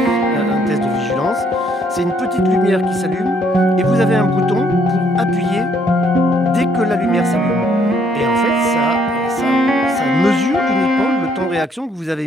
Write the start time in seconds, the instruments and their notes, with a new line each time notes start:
Already playing: handpan A#4 C5
0.06 cello A#3, handpan F4
0.22 handpan G5
0.35 cello G#3
0.51 handpan G5
0.65 handpan F4
0.81 handpan F5
0.94 handpan G5
1.10 handpan C5
1.24 handpan F5
1.39 handpan F#5
1.52 handpan C5
1.68 handpan G5
1.82 handpan F5
1.97 handpan F4
2.10 handpan F#5
2.26 handpan F5
2.38 handpan F#3 F#4
2.54 handpan G5
2.83 handpan G5
2.96 handpan F#4
3.12 handpan F#5
3.26 handpan G5
3.42 handpan C#5
3.55 handpan F#3 F#5
3.84 handpan C#3 C#5
4.00 handpan G5
4.13 handpan F#5
4.28 handpan F#4
4.42 handpan G5
4.57 handpan F#5
4.70 handpan F3 F4
4.86 handpan G5
5.15 handpan G5
5.29 handpan F4
5.44 handpan F5
5.58 handpan G5
5.74 handpan C5
5.87 handpan F3 F5
6.03 handpan F#5
6.15 handpan C4 C5
6.32 handpan G5
6.46 handpan F5
6.61 handpan F4
6.75 handpan F#5
6.91 handpan F5
7.04 cello F3, handpan A#3
7.20 handpan F#5
7.33 cello F#3, handpan D#5
7.49 handpan A#4
7.63 cello G#3, handpan C#5
7.92 cello A#3, handpan F4
8.21 handpan A#4
8.35 handpan F5
8.49 handpan D#5
8.65 handpan A#4
8.95 handpan G5
9.08 handpan A#3
9.24 handpan F#5
9.38 cello C4, handpan F4
9.53 handpan G5
9.67 cello C#4, handpan G5
9.83 handpan F5
9.96 cello C4, handpan G5
10.25 handpan C5
10.54 cello C4, handpan F5 G5
10.70 handpan G5
10.83 handpan G5
10.98 handpan F5
11.27 handpan G5
11.40 handpan F4
11.56 handpan G5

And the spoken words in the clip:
euh, un test de vigilance. C'est une petite lumière qui s'allume et vous avez un bouton pour appuyer dès que la lumière s'allume. Et en fait, ça, ça, ça mesure uniquement le temps de réaction que vous avez